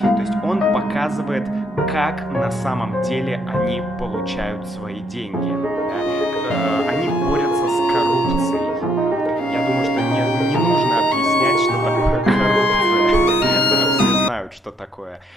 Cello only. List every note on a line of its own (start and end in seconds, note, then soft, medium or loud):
0.00 1.73 G#3 soft
1.77 5.10 F#3 soft
5.34 5.65 C#4 soft
5.63 5.94 D#4 soft
5.93 6.24 F4 soft
6.23 6.53 D#4 soft
6.52 6.82 C#4 soft
6.80 7.07 D#4 soft
7.08 8.25 F4 medium
8.24 8.55 C#4 soft
8.53 8.82 D#4 soft
8.82 9.13 F4 medium
9.12 9.40 D#4 soft
9.39 10.53 C#4 medium
10.54 10.85 F4 medium
10.84 11.14 D#4 medium
11.12 11.43 C#4 medium
11.41 11.71 F4 medium
11.69 11.99 G4 medium
11.98 12.26 D#4 medium
12.27 12.85 G#4 medium
12.84 13.43 F4 medium
13.41 13.71 D#4 medium
13.70 14.00 C#4 medium
13.99 14.28 C4 medium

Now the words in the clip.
То есть он показывает, как на самом деле они получают свои деньги. Да? Э, они борются с коррупцией. Я думаю, что не, не нужно объяснять, что такое коррупция. да, все знают, что такое